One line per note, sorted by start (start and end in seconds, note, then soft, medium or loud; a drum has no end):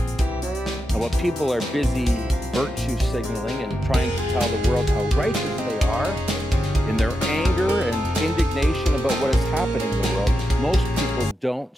0.00 0.17 A#1 medium
0.00 0.21 C3 medium
0.00 0.19 C4 loud
0.00 0.21 F4 loud
0.00 0.19 G4 medium
0.00 0.21 G#4 loud
0.00 0.21 A#4 medium
0.07 closed hi-hat soft
0.19 0.86 C2 medium
0.19 0.85 G2 medium
0.19 0.41 E3 medium
0.19 0.38 C4 medium
0.19 0.38 E4 medium
0.19 0.38 G4 medium
0.19 0.41 G4 medium
0.19 kick medium
0.19 closed hi-hat medium
0.42 0.86 G3 loud
0.42 0.61 C4 medium
0.42 0.61 E4 medium
0.42 0.75 E4 medium
0.42 0.61 G4 medium
0.42 closed hi-hat medium
0.55 closed hi-hat soft
0.66 0.84 C4 medium
0.66 0.84 E4 medium
0.66 0.85 G4 medium
0.66 snare medium
0.89 1.79 E2 medium
0.89 1.08 C4 medium
0.89 1.00 D#4 medium
0.89 1.08 E4 medium
0.89 1.08 A#4 medium
0.89 kick medium
0.89 closed hi-hat medium
1.01 snare soft
1.01 closed hi-hat soft
1.13 1.57 E3 medium
1.13 1.31 C4 medium
1.13 1.31 E4 medium
1.13 1.31 G4 loud
1.13 kick medium
1.13 closed hi-hat medium
1.25 closed hi-hat soft
1.36 1.55 C4 medium
1.36 1.55 E4 medium
1.36 1.47 E4 medium
1.36 1.55 A#4 medium
1.36 closed hi-hat medium
1.48 closed hi-hat soft
1.59 1.82 E3 medium
1.59 1.78 C4 medium
1.59 1.78 E4 medium
1.59 1.71 E4 medium
1.59 1.78 G4 loud
1.59 snare medium
1.83 2.05 A#1 medium
1.83 2.10 E3 medium
1.83 2.01 C4 medium
1.83 1.94 C4 medium
1.83 2.02 E4 medium
1.83 2.02 G4 medium
1.83 kick medium
1.83 closed hi-hat medium
1.95 closed hi-hat soft
2.06 2.73 C2 medium
2.06 2.73 G2 medium
2.06 2.31 F3 medium
2.06 2.25 C4 medium
2.06 2.25 E4 medium
2.06 2.29 E4 medium
2.06 2.25 G4 medium
2.06 kick medium
2.06 closed hi-hat medium
2.18 closed hi-hat soft
2.30 2.52 F3 medium
2.30 2.48 C4 medium
2.30 2.63 C4 medium
2.30 2.48 E4 medium
2.30 2.49 A#4 medium
2.30 kick medium
2.30 closed hi-hat medium
2.42 closed hi-hat soft
2.53 3.03 F3 medium
2.53 2.72 C4 medium
2.53 2.72 E4 medium
2.53 2.72 G4 medium
2.53 snare medium
2.77 3.67 A#1 medium
2.77 2.88 A#3 medium
2.77 2.95 C4 medium
2.77 2.95 E4 medium
2.77 2.95 G4 medium
2.77 closed hi-hat medium
2.89 closed hi-hat medium
3.00 3.26 G3 medium
3.00 3.19 C4 medium
3.00 3.19 E4 medium
3.00 3.19 G4 medium
3.00 kick medium
3.00 closed hi-hat medium
3.12 closed hi-hat soft
3.24 3.71 G#3 medium
3.24 3.42 C4 medium
3.24 3.35 C4 medium
3.24 3.42 E4 medium
3.24 3.42 A#4 medium
3.24 closed hi-hat medium
3.35 closed hi-hat soft
3.47 3.66 C4 medium
3.47 3.66 E4 medium
3.47 3.66 A#4 loud
3.47 snare soft
3.70 3.93 G1 medium
3.70 3.89 C4 medium
3.70 3.89 E4 medium
3.70 3.89 G4 medium
3.70 mid tom medium
3.83 floor tom medium
3.94 4.27 F1 loud
3.94 4.60 C3 medium
3.94 4.12 G#3 loud
3.94 4.13 C4 medium
3.94 4.13 F4 medium
3.94 4.16 G#4 medium
3.94 5.80 G#4 medium
3.94 4.13 G#4 loud
3.94 4.16 A#4 loud
3.94 5.80 F5 medium
3.94 5.80 C6 medium
3.94 kick loud
3.94 crash medium
4.17 4.36 G#3 loud
4.17 4.36 C4 medium
4.17 4.50 F4 medium
4.17 4.36 F4 medium
4.17 4.36 G#4 loud
4.17 4.40 G#4 loud
4.17 ride medium
4.29 4.62 F1 medium
4.29 ride soft
4.40 4.59 G#3 medium
4.40 4.59 C4 medium
4.40 4.59 F4 medium
4.40 4.59 G#4 medium
4.40 4.85 G#4 loud
4.40 snare loud
4.40 clap medium
4.40 ride medium
4.64 5.77 G1 medium
4.64 4.83 G#3 medium
4.64 4.83 C4 medium
4.64 4.75 D#4 medium
4.64 4.83 F4 medium
4.64 4.83 G4 medium
4.64 kick medium
4.64 clap medium
4.64 ride medium
4.76 snare soft
4.76 ride soft
4.87 5.06 G#3 medium
4.87 5.06 C4 medium
4.87 5.06 F4 medium
4.87 5.13 G#4 loud
4.87 5.06 G#4 medium
4.87 kick medium
4.87 ride medium
5.00 ride soft
5.11 5.30 G#3 medium
5.11 5.30 C4 medium
5.11 5.22 F4 medium
5.11 5.30 F4 medium
5.11 5.37 G4 medium
5.11 5.30 G#4 medium
5.11 kick loud
5.11 ride medium
5.23 ride soft
5.34 5.53 G#3 loud
5.34 5.53 C4 medium
5.34 5.46 F4 medium
5.34 5.53 F4 medium
5.34 5.60 F4 medium
5.34 5.53 G#4 loud
5.34 snare loud
5.34 clap loud
5.34 ride medium
5.46 ride soft
5.58 5.76 G#3 medium
5.58 5.76 C4 medium
5.58 5.69 C4 medium
5.58 6.52 D#4 medium
5.58 5.76 F4 medium
5.58 5.76 G4 medium
5.58 ride medium
5.70 ride soft
5.81 6.14 F1 loud
5.81 6.48 F3 medium
5.81 6.00 C#4 loud
5.81 6.03 D#4 loud
5.81 6.00 D#4 loud
5.81 6.00 F4 medium
5.81 9.29 F4 medium
5.81 6.00 G#4 loud
5.81 9.30 D#5 medium
5.81 7.44 C#6 medium
5.81 kick loud
5.81 ride medium
5.93 ride soft
6.05 6.38 C#4 medium
6.05 6.23 C#4 medium
6.05 6.23 D#4 medium
6.05 6.23 F4 medium
6.05 6.23 G#4 loud
6.05 ride medium
6.16 6.49 F1 loud
6.16 ride soft
6.28 6.47 C#4 medium
6.28 6.47 D#4 medium
6.28 6.47 F4 medium
6.28 6.47 G#4 loud
6.28 snare loud
6.28 clap medium
6.28 ride medium
6.40 ride soft
6.51 6.95 G1 loud
6.51 6.63 C4 medium
6.51 6.70 C#4 medium
6.51 6.70 D#4 medium
6.51 6.70 F4 medium
6.51 6.70 G4 loud
6.51 kick loud
6.51 ride medium
6.63 snare soft
6.63 ride soft
6.75 6.94 C#4 medium
6.75 6.94 D#4 medium
6.75 6.94 F4 medium
6.75 6.94 G#4 loud
6.75 kick medium
6.75 ride medium
6.98 7.42 F1 loud
6.98 7.17 C#4 medium
6.98 7.10 C#4 medium
6.98 7.17 D#4 medium
6.98 7.17 F4 medium
6.98 7.17 G#4 medium
6.98 kick medium
6.98 ride medium
7.10 ride soft
7.21 7.40 C#4 loud
7.21 7.40 D#4 loud
7.21 7.40 F4 loud
7.21 7.40 A#4 loud
7.21 snare loud
7.21 clap medium
7.21 ride medium
7.45 8.00 F1 loud
7.45 8.11 C3 medium
7.45 7.83 C4 loud
7.45 7.83 D#4 loud
7.45 7.83 F4 medium
7.45 7.83 A4 loud
7.45 9.31 A5 medium
7.45 kick loud
7.45 ride medium
7.58 ride soft
7.68 7.91 A4 loud
7.68 7.79 A#4 loud
7.68 ride medium
7.81 ride soft
7.92 8.10 C4 medium
7.92 8.11 D#4 medium
7.92 8.11 F4 medium
7.92 8.25 F4 medium
7.92 8.11 A4 loud
7.92 8.14 A4 loud
7.92 ride medium
8.04 8.37 F1 loud
8.04 ride soft
8.15 8.34 C4 medium
8.15 8.34 D#4 medium
8.15 8.34 F4 medium
8.15 8.34 A4 medium
8.15 8.63 A4 loud
8.15 snare loud
8.15 clap loud
8.15 ride medium
8.28 ride soft
8.38 9.29 F1 medium
8.38 8.57 C4 medium
8.38 8.57 D#4 medium
8.38 8.50 D#4 medium
8.38 8.57 F4 medium
8.38 8.57 A4 medium
8.38 kick loud
8.38 clap medium
8.38 ride medium
8.51 ride soft
8.62 8.81 C4 medium
8.62 8.81 D#4 medium
8.62 8.81 F4 medium
8.62 9.10 G4 loud
8.62 8.81 C5 medium
8.62 kick loud
8.62 ride medium
8.75 ride soft
8.85 9.04 C4 medium
8.85 9.04 D#4 medium
8.85 9.04 F4 medium
8.85 8.97 F4 medium
8.85 9.04 A4 medium
8.85 kick loud
8.85 ride medium
8.98 ride soft
9.08 9.28 C4 loud
9.08 9.28 D#4 medium
9.08 9.28 F4 medium
9.08 9.21 F4 medium
9.08 9.34 A4 medium
9.08 9.28 C5 loud
9.08 snare loud
9.08 clap loud
9.08 ride medium
9.21 ride soft
9.32 9.77 A#1 loud
9.32 9.99 A#2 medium
9.32 9.99 F3 medium
9.32 9.70 A#3 medium
9.32 9.70 C#4 medium
9.32 9.44 C#4 medium
9.32 9.70 F4 medium
9.32 11.31 G#4 medium
9.32 9.70 G#4 medium
9.32 10.27 A#4 loud
9.32 11.31 C#5 medium
9.32 11.31 A#5 medium
9.32 kick loud
9.32 ride soft
9.45 ride soft
9.57 9.79 A#3 loud
9.57 ride medium
9.79 9.98 A#3 medium
9.79 9.98 C#4 loud
9.79 10.13 C#4 medium
9.79 9.98 F4 medium
9.79 9.98 G#4 loud
9.79 ride medium
9.92 10.24 A#1 loud
9.92 ride soft
10.03 10.22 A#3 medium
10.03 10.22 C#4 medium
10.03 10.22 F4 medium
10.03 10.22 A#4 loud
10.03 snare loud
10.03 clap medium
10.03 ride medium
10.26 10.70 A#1 medium
10.26 10.45 A#3 medium
10.26 10.38 C4 medium
10.26 10.45 C#4 medium
10.26 10.45 F4 medium
10.26 10.45 G4 medium
10.26 kick loud
10.26 ride medium
10.39 snare soft
10.39 ride soft
10.50 10.69 A#3 medium
10.50 10.69 C#4 medium
10.50 10.69 F4 medium
10.50 10.69 G#4 loud
10.50 kick medium
10.50 ride medium
10.73 11.17 A#1 medium
10.73 10.85 A#3 medium
10.73 10.92 A#3 medium
10.73 10.92 C#4 medium
10.73 10.93 F4 medium
10.73 10.93 G4 medium
10.73 10.96 A#5 medium
10.73 kick loud
10.73 ride medium
10.85 ride soft
10.97 11.16 A#3 loud
10.97 11.16 C#4 loud
10.97 11.16 F4 loud
10.97 11.16 G#4 loud
10.97 11.19 G#5 medium
10.97 snare loud
10.97 clap medium
10.97 ride medium
11.09 ride soft
11.20 11.31 G1 medium
11.20 11.31 A#3 medium
11.20 11.31 C#4 loud
11.20 11.31 F4 medium
11.20 11.31 G#4 loud
11.20 11.31 F5 medium
11.20 open hi-hat medium
11.20 ride medium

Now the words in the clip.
Now, what people are busy virtue signaling and trying to tell the world how righteous they are in their anger and indignation about what is happening in the world, most people don't